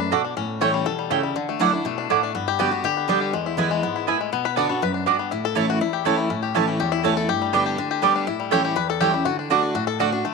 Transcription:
Already playing: F#2 B4
0.00 D4
0.11 B2 A3 F#4 A4 D5 F#5
0.25 D4
0.37 A2 C#4
0.61 E3 G3 A3 C#4 E4 C#5 G5
0.74 G3
0.86 B2 A4
0.99 G3
1.10 C#3 A3 E4 C#5 G5
1.23 G3
1.36 D3
1.49 A3
1.59 F#3 A3 D4 E4 D5 F#5
1.72 D4 E4
1.85 B2 A3
1.98 D4
2.10 A2 A3 E4 D5 F#5
2.23 D4
2.35 G2 B3
2.48 G4
2.59 D3 G3 B3 F#4 G4 D5 G5
2.71 B3 G4
2.84 D3 G4
2.97 B3
3.08 D3 G3 B3 D4 G4 D5 G5
3.21 G4
3.33 E2 G#3
3.46 E4
3.57 E3 G#3 B3 E4 B4 G#5
3.71 G#3
3.83 G#2 B3
3.96 E4
4.07 A2 B3 E4 B4 G#5
4.21 G#3
4.33 B2 B3
4.45 B4
4.56 D3 B3 D4 F#4 A4 D5 F#5
4.69 B3 D4 F#4
4.82 F#2 B4
4.94 D4
5.06 G2 B3 D4 F#4 D5 F#5
5.19 B3
5.31 A2 E4
5.45 A4
5.55 E3 A3 C#4 E4 C#5 A5
5.70 F#4
5.81 E2 E4
5.93 G4
6.05 E3 A3 C#4 E4 C#5 A5
6.18 E4
6.30 A2 C#4
6.43 G4
6.55 E3 A3 C#4 E4 C#5 A5
6.68 C#4
6.80 E2 G4
6.92 E4
7.03 E3 A3 C#4 E4 C#5 A5
7.17 A4
7.29 G2 G4
7.42 G3
7.53 D3 G3 B3 D4 G4 D5 G5
7.66 G4
7.78 D3 D4
7.91 G4
8.02 D3 G3 B3 G4 D5 G5
8.16 D4
8.27 A2 E4
8.40 G3
8.51 E3 G3 A3 C#4 E4 G4 C#5 G5
8.65 G4
8.76 E2 B4
8.90 A4
9.00 E3 G3 A3 C#4 E4 G4 C#5 G5
9.13 C#4 E4
9.25 D3 F#4
9.39 D4
9.50 D3 A3 D4 F#4 D5 F#5
9.63 D4
9.75 A2 F#4
9.87 A4
9.99 D3 A3 D4 F#4 A4 D5 F#5
10.12 D4 F#4
10.25 D3 A3

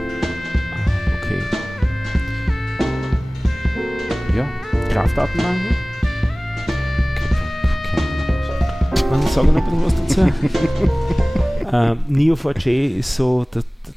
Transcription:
Already playing: D2 C4 E4 F4 A4 C5
0.09 ride
0.22 E2, snare, hi-hat pedal, ride
0.44 snare
0.55 kick, snare
0.76 ride
0.87 F2 D5, kick, ride
1.07 kick
1.40 ride
1.51 G2, snare, hi-hat pedal, ride
1.79 G#1 B4, kick
1.84 C5
2.04 snare, ride
2.15 A1, kick, ride
2.48 A4, kick
2.67 ride
2.79 C2 C4 D#4 G4 A4, snare, hi-hat pedal, ride
3.02 snare
3.12 kick
3.34 ride
3.45 D2 C5, kick, ride
3.65 kick
3.75 A#3 C4 F#4 A4
3.98 snare, ride
4.09 A#1 F#4, snare, hi-hat pedal, ride
4.29 kick
4.62 A4, muted upright bass stroke, ride
4.72 G1 A#3 D4 F4 A4, kick, ride
5.06 C5, kick
5.25 ride
5.38 A#1, snare, hi-hat pedal, ride
5.71 kick, snare
5.93 ride
6.03 A1 D5, kick, ride
6.23 kick
6.30 E5
6.36 F5
6.56 snare, ride
6.67 C2 D5, snare, hi-hat pedal, ride
6.99 kick
7.20 snare, ride
7.31 D#2 D#5, kick, ride
7.64 kick
7.83 ride
7.96 C#2, snare, hi-hat pedal, ride
8.18 snare
8.29 C5, kick
8.49 C#5, ride
8.60 F2 F5, kick, ride
8.81 kick
8.92 C4 C#4 F4 G4 G5
9.13 A5, ride
9.24 D#2 A#5, snare, hi-hat pedal, ride
9.45 kick
9.56 A5
9.78 ride
9.88 D2 C3 E4 F4, kick, ride
10.22 kick
10.40 ride
10.54 C2 C5, snare, hi-hat pedal, ride
10.75 snare
10.86 A#4, kick
11.07 ride
11.18 D2 C5, kick, ride
11.39 D5, kick

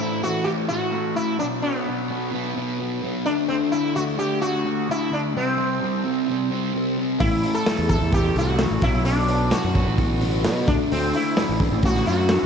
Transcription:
Already playing: A2 E4
0.00 E3 A3
0.22 A2 E3 A3 F#4
0.44 E3 A3 G4
0.49 A2
0.68 A2 E3 A3 F#4
0.91 E3 A3
1.15 A2 E3 A3 E4
1.39 B2 F#3 B3 D4
1.62 B2 F#3 B3
1.86 F#3 B3
2.08 B2 F#3 B3
2.32 B2 F#3 B3
2.56 B2 F#3 B3
2.79 F#3 B3
3.02 B2 F#3 B3
3.26 D3 A3 D4
3.48 D3 A3 C4 D4
3.72 A3 D4 E4
3.95 D3 A3 D4 F#4
4.18 D3 A3 D4 G4
4.41 D3 A3 D4 F#4
4.64 A3 D4
4.88 D3 A3 D4 E4
5.11 A3 D4
5.35 C3 G3 C4
5.57 G3 C4
5.81 C3 G3 C4
6.04 C3 G3 C4
6.27 C3 G3 C4
6.51 G3 C4
6.73 C3 G3 C4
6.97 G3 C4
7.19 A1 A2 E3 A3 E4, kick, open hi-hat
7.42 E3 A3, open hi-hat
7.54 A4
7.66 A2 E3 A3, snare, open hi-hat
7.79 E2
7.89 A2 E3 A3 A4, kick, open hi-hat
8.01 E2
8.12 A2 E3 A3 G4, kick, open hi-hat
8.34 C2 E3 A3, open hi-hat
8.38 F#4
8.57 A2 E3 A3, snare, open hi-hat
8.71 A1
8.81 B1 B2 F#3 B3 E4, kick, open hi-hat
9.04 B2 F#3 B3 D4, open hi-hat
9.28 F#3 B3, open hi-hat
9.51 B2 F#3 B3 F#4, snare, open hi-hat
9.64 F#2
9.74 B2 F#3 B3, kick, open hi-hat
9.87 A1
9.97 B2 F#3 B3, kick, open hi-hat
10.21 F#3 B3, open hi-hat
10.43 B2 F#3 B3, snare, open hi-hat
10.68 D2 D3 A3 D4, kick, open hi-hat
10.90 D2 D3 A3 C4 D4, open hi-hat
11.13 A3 D4 E4, open hi-hat
11.36 D3 A3 D4, snare, open hi-hat
11.49 A1
11.59 D3 A3 D4, kick, open hi-hat
11.72 A1
11.83 D3 A3 D4 F#4, kick, open hi-hat
11.95 snare
12.06 F#2 A3 D4 F#4, open hi-hat
12.29 D3 A3, snare, open hi-hat
12.33 D4

